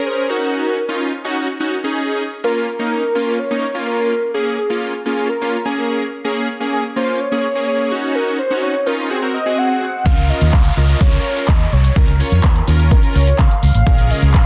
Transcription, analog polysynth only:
0.00 0.28 C#4 medium
0.00 0.30 G#4 medium
0.00 0.30 A#4 medium
0.29 0.77 C#4 medium
0.29 0.77 D#4 medium
0.29 0.77 F#4 medium
0.89 1.12 C#4 medium
0.89 1.12 D#4 medium
0.89 1.12 F4 medium
1.24 1.48 C#4 medium
1.24 1.48 D#4 medium
1.24 1.48 F#4 loud
1.60 1.76 C#4 medium
1.60 1.76 D#4 medium
1.60 1.76 F#4 loud
1.84 2.23 C#4 medium
1.84 2.23 D#4 medium
1.84 2.23 G#4 loud
2.44 2.67 A#3 medium
2.44 2.67 C#4 medium
2.44 2.67 F4 medium
2.79 3.03 A#3 medium
2.79 3.03 C#4 medium
2.79 3.03 D#4 medium
3.15 3.38 A#3 medium
3.15 3.38 C#4 medium
3.15 3.39 F4 medium
3.51 3.66 A#3 medium
3.51 3.66 C#4 medium
3.51 3.67 D#4 medium
3.74 4.13 A#3 medium
3.74 4.13 C#4 medium
3.74 4.13 F4 medium
4.34 4.57 A#3 medium
4.34 4.58 C#4 medium
4.34 4.58 G#4 medium
4.70 4.93 A#3 medium
4.70 4.93 C#4 medium
4.70 4.93 F4 medium
5.06 5.29 A#3 medium
5.06 5.29 C#4 medium
5.06 5.29 F4 medium
5.41 5.57 A#3 medium
5.41 5.57 C#4 medium
5.41 5.57 F4 medium
5.65 6.04 A#3 medium
5.65 6.04 C#4 medium
5.65 6.04 G#4 medium
6.24 6.48 A#3 medium
6.24 6.48 C#4 medium
6.24 6.48 G#4 medium
6.60 6.84 A#3 medium
6.60 6.84 C#4 medium
6.60 6.84 G#4 medium
6.96 7.19 A#3 medium
6.96 7.19 C#4 medium
6.96 7.20 F4 medium
7.32 7.47 A#3 medium
7.32 7.47 C#4 medium
7.32 7.47 G#4 medium
7.55 7.91 A#3 medium
7.55 7.90 C#4 medium
7.55 7.91 G#4 medium
7.91 8.39 C#4 medium
7.91 8.39 D#4 medium
7.91 8.39 F#4 medium
8.50 8.74 C#4 medium
8.50 8.74 D#4 medium
8.50 8.74 F#4 medium
8.86 9.10 C#4 medium
8.86 9.10 D#4 medium
8.86 9.10 F4 medium
9.10 9.20 C4 medium
9.10 9.20 F#4 medium
9.10 9.20 G#4 medium
9.22 9.38 C4 medium
9.22 9.38 F#4 medium
9.22 9.38 A#4 medium
9.46 9.85 C4 medium
9.46 9.85 F#4 medium
9.46 9.85 G#4 medium
10.05 10.52 C#4 medium
10.05 10.52 F4 medium
10.05 10.52 A#4 medium
10.77 10.85 C#4 medium
10.77 10.85 F4 medium
10.77 10.85 A#4 medium
10.89 11.51 C#4 medium
10.89 11.51 F4 medium
10.89 11.51 A#4 medium
11.96 12.11 C#4 medium
11.96 12.12 F4 medium
11.96 12.12 A#4 medium
12.20 12.51 C#4 medium
12.20 12.51 F4 medium
12.20 12.51 C#5 medium
12.67 13.29 C#4 medium
12.67 13.29 F4 medium
12.67 13.30 A#4 loud
13.86 14.33 C#4 medium
13.86 14.33 G#4 medium
13.86 14.33 A#4 medium

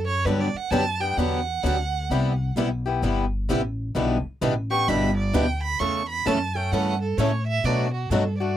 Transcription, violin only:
0.07 0.27 C#5 loud
0.25 0.42 B4 medium
0.41 0.58 D5 medium
0.56 0.72 F#5 medium
0.71 1.02 A5 loud
1.01 1.19 G5 loud
1.17 2.56 F#5 medium
4.71 4.90 C#6 loud
4.89 5.16 B5 loud
5.17 5.36 D5 medium
5.35 5.62 G5 loud
5.63 5.81 B5 loud
5.79 6.08 C#6 loud
6.09 6.28 B5 loud
6.27 6.57 A5 loud
6.56 6.73 G5 medium
6.72 7.01 F#5 medium
7.02 7.20 A4 medium
7.18 7.46 C#5 medium
7.47 7.66 E5 loud
7.65 7.93 D5 medium
7.94 8.11 F#4 medium
8.10 8.38 A4 medium
8.39 8.57 D5 medium

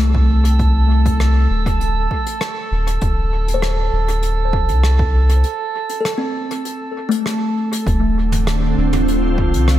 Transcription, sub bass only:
0.00 1.47 C2 medium
1.50 2.08 D1 loud
2.71 2.98 D1 loud
3.02 3.90 D1 loud
3.93 4.70 D1 medium
4.69 5.44 C2 medium
7.87 8.75 D1 loud
8.77 9.55 D1 medium
9.54 9.79 C2 medium

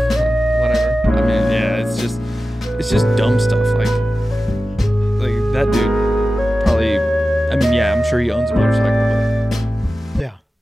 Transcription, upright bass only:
0.00 1.00 A#1 medium
1.04 2.88 A#1 medium
2.92 4.43 A1 medium
4.48 4.77 G1 medium
4.78 6.62 G#1 medium
6.66 8.52 D#2 medium
8.56 9.79 A1 medium
9.83 10.13 E2 medium
10.15 10.20 C2 medium

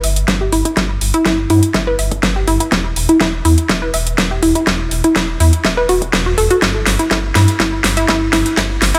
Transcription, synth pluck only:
0.04 0.16 E5 medium
0.41 0.45 G4 medium
0.53 0.61 E4 loud
0.65 0.73 E4 medium
0.77 0.85 E4 medium
1.14 1.22 E4 loud
1.26 1.34 E4 loud
1.50 1.58 E4 loud
1.75 1.83 E5 medium
1.87 1.95 B4 loud
1.99 2.11 E5 medium
2.36 2.40 G4 medium
2.48 2.56 E4 loud
2.60 2.68 E4 medium
2.72 2.80 E4 medium
3.09 3.17 E4 loud
3.21 3.29 E4 loud
3.45 3.53 E4 loud
3.69 3.78 E5 medium
3.82 3.90 B4 loud
3.94 4.06 E5 medium
4.31 4.36 G4 medium
4.43 4.51 E4 loud
4.55 4.63 E4 medium
4.67 4.75 E4 medium
5.04 5.12 E4 loud
5.16 5.24 E4 loud
5.40 5.49 E4 loud
5.65 5.73 E5 medium
5.77 5.85 B4 loud
5.89 6.01 F#4 loud
6.26 6.31 F#4 medium
6.38 6.46 A4 loud
6.51 6.58 F#4 loud
6.62 6.70 E4 medium
6.99 7.07 E4 medium
7.11 7.19 E4 medium
7.36 7.44 E4 medium
7.60 7.68 E4 medium
7.97 8.04 E4 loud
8.09 8.17 E4 loud
8.33 8.41 E4 medium
8.57 8.66 E4 medium
8.95 8.98 E4 loud

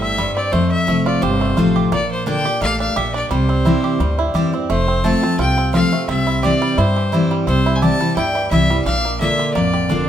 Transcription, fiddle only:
0.02 0.34 E5 loud
0.36 0.54 D5 medium
0.52 0.71 C5 medium
0.71 1.04 E5 medium
1.07 1.24 D5 medium
1.22 1.76 C5 medium
1.93 2.10 D5 medium
2.12 2.26 C5 medium
2.29 2.60 G5 medium
2.62 2.79 F5 medium
2.80 2.98 F5 medium
2.97 3.14 E5 medium
3.15 3.30 D5 medium
3.31 4.49 C5 medium
4.70 5.06 C5 loud
5.05 5.39 A5 loud
5.40 5.72 G5 loud
5.74 6.06 F5 loud
6.09 6.41 E5 loud
6.44 6.80 D5 loud
6.78 7.31 C5 medium
7.47 7.77 C5 medium
7.76 7.84 G#5 medium
7.82 8.16 A5 loud
8.16 8.49 G5 loud
8.51 8.84 E5 loud
8.85 9.18 F5 loud
9.21 9.53 E5 medium
9.54 10.04 D5 medium

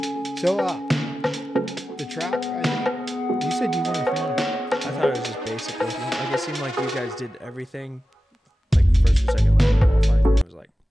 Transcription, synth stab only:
1.55 1.67 C#4 loud
1.55 1.67 F#4 medium
1.55 1.67 A4 loud
3.29 3.41 B3 medium
3.29 3.41 F#4 medium
3.29 3.41 G#4 loud
5.03 5.15 B3 loud
5.03 5.15 F#4 medium
5.03 5.15 G#4 loud
6.77 6.89 B3 loud
6.77 6.89 F#4 medium
6.77 6.89 G#4 loud
10.25 10.37 C#4 loud
10.25 10.37 F#4 medium
10.25 10.37 A4 loud

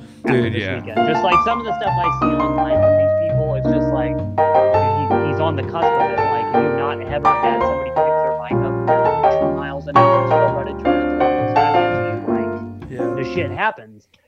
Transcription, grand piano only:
0.24 0.40 A3 soft
0.24 0.40 A#3 soft
0.24 0.41 F4 soft
0.96 1.20 A3 medium
0.96 1.20 A#3 soft
0.96 1.20 F4 medium
0.96 1.14 F5 medium
1.15 1.32 A5 medium
1.32 1.49 D6 loud
1.51 1.68 C6 medium
1.68 1.85 F5 medium
1.87 2.04 A5 medium
2.04 2.21 D6 medium
2.21 2.73 A#3 medium
2.21 2.73 D4 medium
2.21 2.73 D#4 medium
2.21 2.39 D#6 loud
2.40 2.57 C6 medium
2.58 2.69 G5 medium
2.70 2.81 D#5 medium
2.78 2.81 D5 medium
2.82 3.68 D#5 medium
3.64 4.16 A#3 medium
3.64 4.17 D4 medium
3.64 4.17 D#4 medium
4.38 4.55 A#4 medium
4.38 4.54 D#5 medium
4.38 4.53 G5 medium
4.38 4.55 A#5 medium
4.55 4.73 G4 medium
4.55 4.73 C5 medium
4.55 4.73 D#5 medium
4.55 4.73 G5 medium
4.74 5.07 A4 medium
4.74 5.07 A5 loud
5.10 6.50 G3 medium
5.10 6.50 A#3 medium
5.10 6.50 F4 medium
5.10 5.44 G4 medium
5.10 5.44 A#4 medium
5.10 5.44 D5 medium
5.10 5.44 G5 medium
5.82 5.99 A#4 medium
5.82 5.99 F5 medium
5.82 5.98 G5 medium
5.82 5.99 A#5 medium
6.00 6.18 G4 medium
6.00 6.18 A#4 medium
6.00 6.17 D5 medium
6.00 6.17 G5 medium
6.18 6.51 A4 medium
6.18 6.51 A5 medium
6.53 7.41 A#3 medium
6.53 7.42 F4 medium
6.53 6.87 G4 medium
6.53 7.93 A4 medium
6.53 6.87 A#4 medium
6.53 6.87 D5 medium
6.53 6.87 G5 medium
7.25 7.43 D5 medium
7.25 7.41 G5 medium
7.25 7.42 A#5 medium
7.25 7.42 D6 loud
7.43 7.59 A3 soft
7.43 7.59 A#3 soft
7.43 7.59 F4 soft
7.43 7.61 A#4 medium
7.43 7.61 F5 medium
7.43 7.61 G5 medium
7.43 7.61 A#5 medium
7.61 7.94 C5 medium
7.61 7.94 C6 medium
7.96 8.30 A#4 medium
7.96 8.31 D#5 medium
7.96 8.30 G5 medium
7.96 8.30 A#5 medium
8.51 9.02 G3 medium
8.51 9.02 C#4 medium
8.51 9.03 F4 medium
8.87 9.05 A#4 medium
8.87 9.05 D#5 medium
8.87 9.05 G5 medium
8.87 9.05 A#5 medium
9.05 9.23 A4 medium
9.05 9.23 A5 medium
9.23 9.41 G4 medium
9.23 9.41 C#5 medium
9.23 9.41 D#5 medium
9.23 9.41 G5 medium
9.40 9.57 G3 medium
9.40 9.57 C#4 soft
9.40 9.58 F4 medium
9.95 10.81 G3 medium
9.95 10.81 C#4 medium
9.95 10.81 F4 medium
9.95 10.13 C#5 loud
9.95 10.13 G5 loud
9.95 10.13 A#5 medium
9.95 10.13 C#6 loud
10.13 10.31 C5 medium
10.13 10.30 C6 medium
10.30 10.41 A#4 medium
10.30 10.42 D#5 medium
10.30 10.42 G5 medium
10.30 10.41 A#5 medium
10.84 11.72 F#3 medium
10.84 11.72 C4 soft
10.84 12.25 D4 medium
10.84 11.19 F4 medium
10.84 11.18 C5 medium
10.84 11.18 D5 medium
10.84 11.18 F5 medium
11.20 11.54 F#4 medium
11.20 11.54 C5 medium
11.20 11.54 D5 medium
11.20 11.54 F#5 medium
11.56 11.74 A4 medium
11.56 11.72 F5 medium
11.56 11.74 F#5 medium
11.56 11.74 A5 loud
11.74 11.90 F#3 soft
11.74 11.90 C4 soft
11.74 12.08 F4 medium
11.74 12.08 C5 medium
11.74 12.08 D5 medium
11.74 12.08 F5 medium
12.27 12.52 A3 medium
12.27 12.52 A#3 medium
12.27 12.52 F4 medium
12.98 13.50 F#3 medium
12.98 13.51 C4 soft
12.98 13.51 F4 medium

